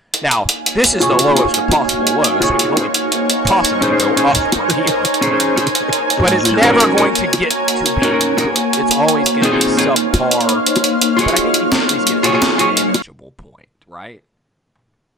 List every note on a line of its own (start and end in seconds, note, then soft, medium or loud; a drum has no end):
0.14 2.74 A#3 medium
0.14 5.71 D#4 medium
0.14 2.74 F#4 medium
0.14 5.71 C#5 medium
0.14 2.74 F5 medium
0.14 2.74 G#5 medium
0.14 closed hi-hat medium
0.31 closed hi-hat medium
0.49 closed hi-hat medium
0.66 closed hi-hat medium
0.84 closed hi-hat medium
1.00 1.08 F4 medium
1.00 1.09 F#4 medium
1.00 1.10 G#4 medium
1.00 1.10 C#5 loud
1.00 closed hi-hat medium
1.09 1.34 F4 medium
1.09 1.34 F#4 medium
1.09 1.35 G#4 medium
1.09 1.35 C#5 medium
1.19 closed hi-hat medium
1.35 1.45 F4 medium
1.35 1.45 F#4 medium
1.35 1.46 G#4 medium
1.35 1.46 C#5 medium
1.35 closed hi-hat medium
1.54 closed hi-hat medium
1.72 closed hi-hat medium
1.72 high bongo medium
1.89 closed hi-hat medium
2.07 closed hi-hat medium
2.24 closed hi-hat medium
2.41 2.49 F4 medium
2.41 2.49 F#4 medium
2.41 2.50 G#4 medium
2.41 2.50 C#5 loud
2.41 closed hi-hat medium
2.50 2.74 F4 medium
2.50 2.75 F#4 medium
2.50 2.75 G#4 medium
2.50 2.76 C#5 medium
2.59 closed hi-hat medium
2.76 2.85 C#4 medium
2.76 2.85 D#4 medium
2.76 2.86 G#4 medium
2.76 5.72 A#4 medium
2.76 5.72 C5 medium
2.76 2.86 C5 medium
2.76 8.52 G#5 medium
2.76 closed hi-hat medium
2.76 high bongo medium
2.94 closed hi-hat medium
3.12 closed hi-hat medium
3.30 closed hi-hat medium
3.47 closed hi-hat medium
3.65 closed hi-hat medium
3.81 3.89 C#4 medium
3.81 3.90 D#4 medium
3.81 3.90 G#4 medium
3.81 3.91 C5 loud
3.81 closed hi-hat medium
3.90 4.15 C#4 medium
3.90 4.15 D#4 medium
3.90 4.16 G#4 medium
3.90 4.16 C5 medium
4.00 closed hi-hat medium
4.16 4.25 C#4 medium
4.16 4.26 D#4 medium
4.16 4.26 G#4 medium
4.16 4.27 C5 medium
4.16 closed hi-hat medium
4.35 closed hi-hat medium
4.52 closed hi-hat medium
4.52 high bongo medium
4.70 closed hi-hat medium
4.87 closed hi-hat medium
5.05 closed hi-hat medium
5.14 closed hi-hat soft
5.21 5.29 C#4 medium
5.21 5.30 D#4 medium
5.21 5.31 G#4 medium
5.21 5.31 C5 loud
5.21 closed hi-hat medium
5.30 5.55 C#4 medium
5.30 5.55 D#4 medium
5.30 5.56 G#4 medium
5.30 5.56 C5 medium
5.40 closed hi-hat medium
5.56 5.66 C#4 medium
5.56 5.66 D#4 medium
5.56 5.66 G#4 medium
5.56 5.67 C5 medium
5.56 closed hi-hat medium
5.56 high bongo medium
5.67 closed hi-hat soft
5.75 13.02 A#3 medium
5.75 8.53 F#4 medium
5.75 8.53 A#4 medium
5.75 13.02 C#5 medium
5.75 closed hi-hat medium
5.93 closed hi-hat medium
6.10 closed hi-hat medium
6.28 closed hi-hat medium
6.45 closed hi-hat medium
6.62 6.70 C#4 medium
6.62 6.71 D#4 medium
6.62 6.71 F#4 medium
6.62 6.71 A#4 loud
6.62 closed hi-hat medium
6.71 6.95 C#4 medium
6.71 6.96 D#4 medium
6.71 6.96 F#4 medium
6.71 6.97 A#4 medium
6.80 closed hi-hat medium
6.97 7.06 C#4 medium
6.97 7.06 D#4 medium
6.97 7.07 F#4 medium
6.97 7.07 A#4 medium
6.97 closed hi-hat medium
7.15 closed hi-hat medium
7.33 closed hi-hat medium
7.33 high bongo medium
7.51 closed hi-hat medium
7.68 closed hi-hat medium
7.86 closed hi-hat medium
8.02 8.10 C#4 medium
8.02 8.11 D#4 medium
8.02 8.11 F#4 medium
8.02 8.12 A#4 loud
8.02 closed hi-hat medium
8.11 8.36 C#4 medium
8.11 8.36 D#4 medium
8.11 8.37 F#4 medium
8.11 8.37 A#4 medium
8.21 closed hi-hat medium
8.37 8.46 C#4 medium
8.37 8.47 D#4 medium
8.37 8.47 F#4 medium
8.37 8.48 A#4 medium
8.37 closed hi-hat medium
8.37 high bongo medium
8.56 11.34 D#4 medium
8.56 11.34 C5 medium
8.56 13.02 F5 medium
8.56 closed hi-hat medium
8.73 closed hi-hat medium
8.91 closed hi-hat medium
9.08 closed hi-hat medium
9.26 closed hi-hat medium
9.42 9.50 C4 medium
9.42 9.51 D#4 medium
9.42 9.52 F4 medium
9.42 9.52 G#4 loud
9.42 closed hi-hat medium
9.51 9.76 C4 medium
9.51 9.76 D#4 medium
9.51 9.77 F4 medium
9.51 9.77 G#4 medium
9.61 closed hi-hat medium
9.77 9.87 C4 medium
9.77 9.87 D#4 medium
9.77 9.87 F4 medium
9.77 9.88 G#4 medium
9.77 closed hi-hat medium
9.96 closed hi-hat medium
10.14 closed hi-hat medium
10.14 high bongo medium
10.31 closed hi-hat medium
10.41 closed hi-hat soft
10.49 closed hi-hat medium
10.66 closed hi-hat medium
10.76 closed hi-hat soft
10.76 high bongo medium
10.84 closed hi-hat medium
11.01 closed hi-hat medium
11.17 12.22 F4 medium
11.17 12.23 F#4 medium
11.17 12.24 G#4 medium
11.17 closed hi-hat medium
11.17 high bongo medium
11.22 12.24 C#5 medium
11.28 closed hi-hat soft
11.36 13.02 F#3 medium
11.36 13.02 D#4 medium
11.36 13.02 G#4 medium
11.36 closed hi-hat medium
11.54 closed hi-hat medium
11.72 snare loud
11.72 closed hi-hat medium
11.89 closed hi-hat medium
12.07 closed hi-hat medium
12.23 12.31 F4 medium
12.23 12.32 F#4 medium
12.23 12.32 G#4 medium
12.23 12.33 C#5 loud
12.23 closed hi-hat medium
12.32 12.57 F4 medium
12.32 12.57 F#4 medium
12.32 12.58 G#4 medium
12.32 12.58 C#5 medium
12.42 snare loud
12.42 closed hi-hat medium
12.58 12.67 F4 medium
12.58 12.68 F#4 medium
12.58 12.68 G#4 medium
12.58 12.69 C#5 medium
12.58 closed hi-hat medium
12.77 closed hi-hat medium
12.94 closed hi-hat medium
12.94 high bongo medium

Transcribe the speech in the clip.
Now, this is the lowest of possible lows, so we can only possibly go up from here. but it's zero. never going to get to be good. It's always going to be subpar but I think you can at least get it to like a manageable point, right?